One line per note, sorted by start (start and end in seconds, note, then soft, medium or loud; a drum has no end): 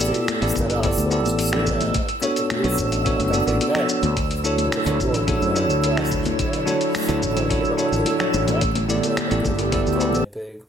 0.00 0.38 B3 loud
0.00 0.38 E4 medium
0.00 0.38 G4 medium
0.00 0.39 A4 medium
0.00 0.39 D5 loud
0.00 10.25 E6 medium
0.00 shaker medium
0.13 closed hi-hat soft
0.13 muted conga medium
0.13 shaker soft
0.28 finger snap medium
0.28 closed hi-hat medium
0.28 high conga loud
0.28 shaker soft
0.41 0.53 A1 loud
0.41 0.80 B3 medium
0.41 0.80 E4 medium
0.41 0.80 G4 medium
0.41 0.80 A4 medium
0.41 0.81 D5 loud
0.41 closed hi-hat soft
0.41 shaker soft
0.55 0.93 G1 medium
0.55 kick loud
0.55 muted conga medium
0.55 shaker medium
0.70 closed hi-hat soft
0.70 shaker soft
0.83 1.08 B3 loud
0.83 1.08 E4 medium
0.83 1.09 G4 medium
0.83 1.09 A4 medium
0.83 1.09 D5 loud
0.83 kick loud
0.83 closed hi-hat medium
0.83 muted conga medium
0.83 shaker soft
0.97 1.25 D2 medium
0.97 high conga medium
0.97 shaker soft
1.10 1.49 B3 medium
1.10 1.50 E4 medium
1.10 1.50 G4 medium
1.10 1.50 A4 medium
1.10 1.50 D5 loud
1.10 shaker medium
1.25 1.90 A1 medium
1.25 muted conga medium
1.25 shaker soft
1.39 closed hi-hat medium
1.39 shaker soft
1.52 1.92 B3 medium
1.52 1.93 E4 medium
1.52 1.93 G4 medium
1.52 1.93 A4 medium
1.52 1.94 D5 medium
1.52 finger snap medium
1.52 muted conga medium
1.52 low conga medium
1.52 shaker soft
1.67 kick medium
1.67 shaker medium
1.81 closed hi-hat soft
1.81 high conga loud
1.81 shaker soft
1.94 kick loud
1.94 closed hi-hat medium
1.94 muted conga medium
1.94 shaker soft
2.09 closed hi-hat soft
2.09 shaker soft
2.21 2.60 B3 medium
2.21 2.61 D4 medium
2.21 2.61 F#4 medium
2.21 2.61 A4 medium
2.21 2.61 C#5 loud
2.21 muted conga soft
2.21 shaker medium
2.36 closed hi-hat soft
2.36 shaker soft
2.50 finger snap medium
2.50 closed hi-hat medium
2.50 high conga loud
2.50 shaker soft
2.63 2.75 B1 loud
2.63 3.02 B3 medium
2.63 3.02 D4 medium
2.63 3.02 F#4 medium
2.63 3.03 A4 medium
2.63 3.03 C#5 loud
2.63 closed hi-hat soft
2.63 muted conga medium
2.63 shaker soft
2.78 3.15 A1 medium
2.78 kick medium
2.78 shaker medium
2.92 closed hi-hat soft
2.92 muted conga soft
2.92 shaker soft
3.05 3.30 B3 loud
3.05 3.31 D4 medium
3.05 3.31 F#4 medium
3.05 3.31 A4 medium
3.05 3.31 C#5 loud
3.05 kick loud
3.05 closed hi-hat medium
3.05 shaker soft
3.19 3.42 F#1 loud
3.19 closed hi-hat soft
3.19 high conga medium
3.19 shaker soft
3.32 3.44 B3 medium
3.32 3.44 D4 medium
3.32 3.44 F#4 medium
3.32 3.44 A4 medium
3.32 3.45 D5 loud
3.32 muted conga medium
3.32 shaker medium
3.46 3.58 A1 medium
3.46 3.71 B3 medium
3.46 3.72 D4 medium
3.46 3.72 F#4 medium
3.46 3.72 A4 medium
3.46 3.72 D5 medium
3.46 shaker soft
3.61 closed hi-hat medium
3.61 muted conga soft
3.61 shaker soft
3.74 4.15 B3 medium
3.74 4.15 D4 medium
3.74 4.15 F#4 medium
3.74 4.15 A4 medium
3.74 4.16 C#5 medium
3.74 finger snap medium
3.74 low conga medium
3.74 shaker soft
3.89 shaker medium
4.03 4.68 D2 loud
4.03 closed hi-hat soft
4.03 muted conga medium
4.03 high conga medium
4.03 shaker soft
4.16 8.57 D3 medium
4.16 8.57 F#3 medium
4.16 8.57 E4 loud
4.16 8.57 C#5 medium
4.16 kick loud
4.16 closed hi-hat medium
4.16 muted conga soft
4.16 shaker soft
4.31 closed hi-hat soft
4.31 shaker soft
4.44 4.83 D4 medium
4.44 4.83 E4 medium
4.44 4.83 F#4 medium
4.44 4.83 A4 medium
4.44 4.84 C#5 loud
4.44 shaker medium
4.58 closed hi-hat soft
4.58 muted conga medium
4.58 shaker soft
4.72 finger snap medium
4.72 closed hi-hat medium
4.72 high conga medium
4.72 shaker soft
4.85 4.97 D2 loud
4.85 5.24 D4 medium
4.85 5.25 E4 medium
4.85 5.25 F#4 medium
4.85 5.25 A4 medium
4.85 5.25 C#5 loud
4.85 closed hi-hat soft
4.85 muted conga medium
4.85 shaker soft
5.00 5.37 A1 medium
5.00 kick loud
5.00 shaker medium
5.14 closed hi-hat soft
5.14 shaker soft
5.27 5.52 D4 loud
5.27 5.53 E4 medium
5.27 5.53 F#4 medium
5.27 5.53 A4 medium
5.27 5.53 C#5 loud
5.27 kick loud
5.27 closed hi-hat medium
5.27 muted conga medium
5.27 shaker soft
5.42 5.70 F#2 medium
5.42 high conga medium
5.42 shaker soft
5.55 5.94 D4 medium
5.55 5.94 E4 medium
5.55 5.94 F#4 medium
5.55 5.94 A4 medium
5.55 5.95 C#5 loud
5.55 muted conga soft
5.55 shaker medium
5.70 6.35 D2 medium
5.70 shaker soft
5.84 closed hi-hat medium
5.84 shaker soft
5.95 6.62 D4 medium
5.95 6.63 E4 medium
5.95 6.64 F#4 medium
5.95 6.64 A4 medium
5.95 finger snap medium
5.95 muted conga medium
5.95 low conga medium
5.95 shaker soft
5.99 6.65 C#5 medium
6.11 kick medium
6.11 shaker medium
6.26 closed hi-hat soft
6.26 muted conga medium
6.26 high conga loud
6.26 shaker soft
6.39 kick loud
6.39 closed hi-hat medium
6.39 shaker soft
6.53 closed hi-hat soft
6.53 shaker soft
6.66 7.05 D4 loud
6.66 7.05 E4 medium
6.66 7.05 F#4 medium
6.66 7.05 A4 medium
6.66 7.06 C#5 loud
6.66 muted conga medium
6.66 shaker medium
6.81 closed hi-hat soft
6.81 shaker soft
6.95 finger snap medium
6.95 closed hi-hat medium
6.95 muted conga medium
6.95 high conga medium
6.95 shaker soft
7.07 7.20 D2 loud
7.07 7.46 D4 medium
7.07 7.47 E4 medium
7.07 7.47 F#4 medium
7.07 7.47 A4 medium
7.07 7.47 C#5 loud
7.07 closed hi-hat soft
7.07 shaker soft
7.23 7.60 A1 loud
7.23 kick medium
7.23 shaker medium
7.36 closed hi-hat soft
7.36 muted conga medium
7.36 shaker soft
7.49 7.75 D4 loud
7.49 7.75 E4 medium
7.49 7.75 F#4 medium
7.49 7.76 A4 loud
7.49 7.76 C#5 loud
7.49 kick loud
7.49 closed hi-hat medium
7.49 shaker soft
7.65 muted conga medium
7.65 high conga medium
7.65 shaker soft
7.77 8.16 D4 medium
7.77 8.16 E4 medium
7.77 8.16 F#4 medium
7.77 8.17 A4 medium
7.77 8.17 C#5 loud
7.77 shaker medium
7.92 8.03 A1 medium
7.92 shaker soft
8.06 closed hi-hat medium
8.06 muted conga medium
8.06 shaker soft
8.19 8.59 D4 medium
8.19 8.59 E4 medium
8.19 8.60 F#4 medium
8.19 8.60 A4 medium
8.19 8.60 C#5 medium
8.19 finger snap medium
8.19 low conga medium
8.19 shaker soft
8.34 8.99 A1 medium
8.34 muted conga medium
8.34 shaker medium
8.48 closed hi-hat soft
8.48 high conga loud
8.48 shaker soft
8.61 10.25 D3 medium
8.61 10.25 A3 medium
8.61 10.25 B3 medium
8.61 10.25 G4 medium
8.61 kick loud
8.61 closed hi-hat medium
8.61 shaker soft
8.75 closed hi-hat soft
8.75 muted conga medium
8.75 shaker soft
8.88 9.27 B3 medium
8.88 9.27 E4 medium
8.88 9.28 G4 medium
8.88 9.28 A4 medium
8.88 9.28 D5 loud
8.88 shaker medium
9.03 closed hi-hat soft
9.03 muted conga medium
9.03 shaker soft
9.17 finger snap medium
9.17 closed hi-hat medium
9.17 high conga medium
9.17 shaker soft
9.30 9.42 A1 loud
9.30 9.69 B3 medium
9.30 9.69 E4 medium
9.30 9.69 G4 medium
9.30 9.69 A4 medium
9.30 9.70 D5 loud
9.30 closed hi-hat soft
9.30 shaker soft
9.45 9.82 G1 medium
9.45 kick loud
9.45 muted conga medium
9.45 shaker medium
9.59 closed hi-hat soft
9.59 shaker soft
9.72 9.97 B3 loud
9.72 9.97 E4 medium
9.72 9.97 G4 medium
9.72 9.98 A4 medium
9.72 9.98 D5 loud
9.72 kick loud
9.72 closed hi-hat medium
9.72 muted conga medium
9.72 shaker soft
9.86 10.14 D2 medium
9.86 high conga medium
9.86 shaker soft
9.99 10.25 B3 medium
9.99 10.25 E4 medium
9.99 10.25 G4 medium
9.99 10.25 A4 medium
9.99 10.25 D5 loud
9.99 shaker medium
10.14 10.25 A1 medium
10.14 muted conga medium
10.14 shaker soft